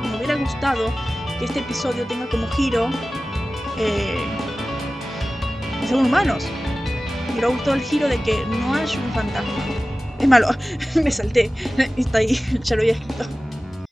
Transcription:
Already playing: B2 D3 C#4 E4
0.03 A3 A4, snare, closed hi-hat
0.14 E5
0.24 B2 D3 F#4 C#5, snare, closed hi-hat
0.35 D2 B4
0.44 B3 A4, kick, closed hi-hat
0.55 C#4
0.65 G3 B4, closed hi-hat
0.75 A3 C#5
0.85 B1 F#2 B3 A4, kick, snare, closed hi-hat
0.97 C#4 A4
1.06 E2 B3 A4, kick, closed hi-hat
1.17 D4
1.27 E3 E4 D5, closed hi-hat
1.50 G3, snare, closed hi-hat
1.58 B4
1.69 E3 G4 A4, closed hi-hat
1.80 G2 D5
1.89 D4 B4, snare, closed hi-hat
2.10 G3 A4, snare, closed hi-hat
2.31 E2 B2 D4 C#5, kick, closed hi-hat
2.51 E2 D4 C#5, kick, closed hi-hat
2.71 E3 E4 B4, snare, closed hi-hat
2.82 A4
2.92 A4, snare, closed hi-hat
2.96 G3
3.03 E5
3.12 E3 C#5, closed hi-hat
3.16 G4
3.23 G2 B4
3.33 E2 A4, kick, closed hi-hat
3.54 F#2 B4, closed hi-hat
3.64 C#5, snare
3.74 E2 G2 A4, snare
3.85 A4, snare
3.95 A1 A2 E3 A4, kick, closed hi-hat
3.99 G3 C#4 G4
4.16 A2 E3 G3 C#4 E4 C#5, closed hi-hat
4.39 G3, snare, closed hi-hat
4.48 B4
4.58 A2 E3 G3 C#4 E4 G4 A4, closed hi-hat
4.68 C#2 C#5
4.79 B3 B4, closed hi-hat
4.91 C#4
4.99 E3 G3 C#4 E4 A4, closed hi-hat
5.21 A1 E2 C#4 C#5, kick, closed hi-hat
5.42 A1 A2 C#4 C#5, kick, closed hi-hat
5.62 A2 E3 G3 C#4 E4 B4, snare, closed hi-hat
5.73 A4
5.82 G3 A4, snare, closed hi-hat
5.94 E5
6.03 A2 E3 G3 C#4 E4 C#5, closed hi-hat
6.14 C#2 G4 B4
6.25 C#4 A4, kick, closed hi-hat
6.43 E3 G3 C#4 E4 B4, snare, closed hi-hat
6.55 C#5
6.65 A1 E2 C#4 A4, kick, closed hi-hat
6.76 A4
6.86 E1 E2 B3 B4, kick, closed hi-hat
6.97 D4
7.06 E2 E3 G3 B3 E4 D5, snare, closed hi-hat
7.29 G3, snare, closed hi-hat
7.39 B4
7.48 E2 E3 G3 B3 E4 G4 A4, closed hi-hat
7.58 G1 D5
7.69 B4, closed hi-hat
7.89 E2 E3 G3 B3 E4 A4, closed hi-hat
8.10 F#1 F#2 C#5, kick, closed hi-hat
8.30 G1 G2 B3 C#5, kick, closed hi-hat
8.42 C#4
8.52 G2 D3 G3 B3 D4 G4 B4, closed hi-hat
8.64 A4
8.73 B3 A4, snare, closed hi-hat
8.84 E5
8.93 G2 D3 G3 B3 D4 F#4 C#5, closed hi-hat
9.04 B1 B4
9.14 C#4 A4, kick, snare
9.27 snare
9.34 D3 G3 B3 D4 B4
9.46 C#5, snare
9.56 G1 G2 B3 A4, snare
9.67 C#4 A4, snare
9.78 G1, kick, closed hi-hat
9.99 closed hi-hat
10.09 F#1
10.20 snare, closed hi-hat
10.40 G1, closed hi-hat
10.62 closed hi-hat
10.71 B1
10.82 closed hi-hat
11.02 G2, kick, snare, closed hi-hat
11.23 G1, kick, closed hi-hat
11.45 closed hi-hat
11.54 F#1
11.65 snare, closed hi-hat
11.85 G1, snare, closed hi-hat
12.06 kick, snare, closed hi-hat
12.16 B1
12.27 closed hi-hat
12.48 C#2, kick, closed hi-hat
12.68 D2, kick, closed hi-hat
12.89 closed hi-hat
13.00 C#2
13.09 snare, closed hi-hat
13.31 D2, closed hi-hat
13.52 closed hi-hat
13.62 F#2
13.73 closed hi-hat

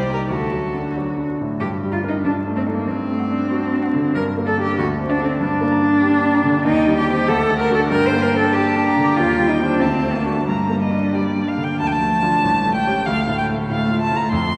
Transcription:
Already playing: C2 G3 G4 C5
0.10 D#4 G4 A#4
0.29 D2 F#4 A4
0.52 F#3
0.74 D4
0.96 F#3
1.18 D4
1.41 A2
1.60 G2 G4
1.83 G3
1.92 F4 A#5
2.04 D4 A#4
2.08 D#4
2.25 G2 D4
2.46 A3
2.56 C4 A5
2.66 D#4 A4
2.73 A#3
2.88 G2 C4
3.09 A3
3.19 F#5
3.30 D4
3.51 F#4
3.73 D4
3.83 F#5
3.94 D3
4.15 G2 A#4
4.37 A#3
4.46 A4 D5
4.58 D4 G4
4.62 G4
4.78 D2 F#4
4.98 C4
5.09 D4 D5
5.20 D4 A4
5.25 C4
5.40 G2 D4
5.61 A#3
5.72 A#5
5.82 D4
6.02 G4
6.23 D4
6.35 A#5
6.44 D3
6.65 D#2 D#4 G5
6.87 G3
6.98 G4
7.08 C4 G4
7.12 G4
7.28 D2 A4 F#5
7.49 A3
7.59 A#4
7.70 D4 F#4
7.75 A4
7.90 G2 A#4 G5
8.06 C5
8.13 A#3
8.22 A#4
8.34 D4
8.38 A4
8.53 G4 A5
8.76 D4
8.86 A#5
8.97 D3
9.16 D#2 F4 G5
9.38 G3
9.49 D#4
9.60 C4 G4
9.65 D4
9.80 D2 C4 A5
10.02 A3
10.14 A#3
10.24 D4 F#4
10.30 A3
10.46 G2 G3 A#5
10.70 A#3
10.82 D#5
10.91 D4
11.13 G4 D5
11.35 D4
11.48 F5
11.57 D3
11.64 G5
11.78 D2 F3 A5
11.87 G5
11.92 A5
12.01 A3
12.22 D4 F4
12.43 A1 G3
12.65 A3
12.75 G5
12.87 C#4 G4
13.06 D2 A3 F5
13.27 A2
13.38 G5
13.48 A3
13.70 A2 F5
13.91 F4
14.01 A5
14.11 A2
14.16 A#5
14.32 F2 C6
14.53 A3

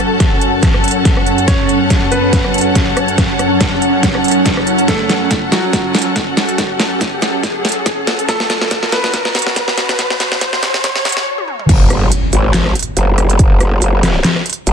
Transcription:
Already playing: F#2 F#3 C#4 A4 F#5 A5, riser
0.20 kick, snare, closed hi-hat
0.41 closed hi-hat
0.63 kick, snare, closed hi-hat
0.74 cross-stick
0.84 closed hi-hat
0.88 closed hi-hat
0.91 closed hi-hat
1.05 kick, snare, closed hi-hat
1.17 cross-stick
1.27 closed hi-hat
1.38 closed hi-hat
1.48 C#4 C#5, kick, snare, closed hi-hat
1.69 closed hi-hat
1.90 kick, snare, closed hi-hat
2.12 B3 B4, closed hi-hat
2.33 kick, snare, closed hi-hat
2.44 cross-stick
2.54 closed hi-hat
2.58 closed hi-hat
2.61 closed hi-hat
2.75 kick, snare, closed hi-hat
2.97 cross-stick, closed hi-hat
3.08 closed hi-hat
3.18 kick, snare, closed hi-hat
3.39 cross-stick, closed hi-hat
3.61 kick, snare, closed hi-hat
3.82 closed hi-hat
4.03 kick, snare, closed hi-hat
4.15 cross-stick
4.24 closed hi-hat
4.28 closed hi-hat
4.31 closed hi-hat
4.46 kick, snare, closed hi-hat
4.57 cross-stick
4.67 closed hi-hat
4.78 closed hi-hat
4.88 A3 A4, kick, snare, closed hi-hat
5.09 snare, closed hi-hat
5.31 kick, snare, closed hi-hat
5.52 F#3 F#4, snare, closed hi-hat
5.73 kick, snare, closed hi-hat
5.95 snare, closed hi-hat
5.98 closed hi-hat
6.02 closed hi-hat
6.16 kick, snare, closed hi-hat
6.37 snare, closed hi-hat
6.49 closed hi-hat
6.58 kick, snare, closed hi-hat
6.80 snare, closed hi-hat
7.01 kick, snare, closed hi-hat
7.22 snare, closed hi-hat
7.43 kick, snare, closed hi-hat
7.65 snare, closed hi-hat
7.69 closed hi-hat
7.72 closed hi-hat
7.86 kick, snare, closed hi-hat
8.07 snare, closed hi-hat
8.19 closed hi-hat
8.29 A3 F#4 A4, kick, snare, closed hi-hat
8.40 snare
8.50 snare, closed hi-hat
8.61 snare
8.71 kick, snare, closed hi-hat
8.83 snare
8.92 B3 B4, snare, closed hi-hat
9.04 snare
9.14 kick, snare, closed hi-hat
9.25 snare
9.35 snare, closed hi-hat
9.39 closed hi-hat
9.42 closed hi-hat
9.47 snare
9.56 kick, snare, closed hi-hat
9.68 snare
9.78 snare, closed hi-hat
9.89 snare, closed hi-hat
9.99 kick, snare, closed hi-hat
10.10 snare
10.20 snare, closed hi-hat
10.32 snare
10.41 kick, snare, closed hi-hat
10.53 snare
10.63 snare, closed hi-hat
10.74 snare
10.84 kick, snare, closed hi-hat
10.96 snare
11.05 snare, closed hi-hat
11.09 closed hi-hat
11.12 closed hi-hat
11.17 snare
11.38 high tom
11.48 mid tom
11.59 mid tom
11.69 F#1, kick, closed hi-hat, crash, impact
11.90 cross-stick, closed hi-hat
12.12 closed hi-hat
12.33 G#1, open hi-hat
12.54 snare, clap, closed hi-hat
12.66 cross-stick
12.75 closed hi-hat
12.79 closed hi-hat
12.83 closed hi-hat
12.97 F#1, closed hi-hat
13.18 cross-stick, closed hi-hat
13.30 closed hi-hat
13.39 F#1, kick, closed hi-hat
13.61 cross-stick, closed hi-hat
13.82 F#1, closed hi-hat
14.03 snare, open hi-hat
14.24 snare, clap, closed hi-hat
14.36 cross-stick
14.46 closed hi-hat
14.50 closed hi-hat
14.53 closed hi-hat
14.67 F#1, closed hi-hat

